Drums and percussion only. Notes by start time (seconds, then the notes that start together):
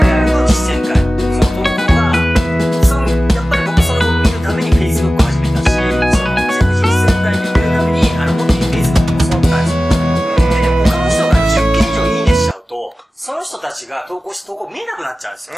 0.02 kick, snare
0.26 snare
0.49 kick, snare, hi-hat pedal
0.73 snare
0.83 snare
0.95 kick, snare
1.18 snare
1.42 kick, snare, hi-hat pedal
1.66 snare
1.77 snare
1.89 kick, snare
2.13 snare
2.36 kick, snare, hi-hat pedal
2.59 snare
2.71 snare
2.83 kick, snare
3.07 snare
3.30 kick, snare, hi-hat pedal
3.54 snare
3.65 snare
3.77 kick, snare
4.01 snare
4.25 kick, snare, hi-hat pedal
4.48 snare
4.60 snare
4.71 kick, snare
4.96 snare
5.19 kick, snare, hi-hat pedal
5.44 snare
5.55 snare
5.66 kick, snare
5.90 snare
6.13 kick, snare, hi-hat pedal
6.37 snare
6.49 snare
6.60 kick, snare
6.84 snare
7.08 kick, snare, hi-hat pedal
7.32 snare
7.44 snare
7.55 kick, snare
7.79 snare
8.02 kick, snare, hi-hat pedal
8.26 snare
8.38 snare
8.49 kick, snare
8.61 snare
8.73 high tom
8.84 high tom
8.95 kick, hi-hat pedal, mid tom
9.07 mid tom
9.20 floor tom
9.31 floor tom
9.43 kick, snare, crash
9.67 snare
9.91 kick, snare, hi-hat pedal
10.15 snare
10.38 kick, snare
10.50 snare
10.62 snare
10.85 kick, snare, hi-hat pedal
11.09 snare
11.21 snare
11.32 kick, snare
11.56 snare
11.80 kick, snare, hi-hat pedal
12.04 snare
12.27 kick, snare
12.39 snare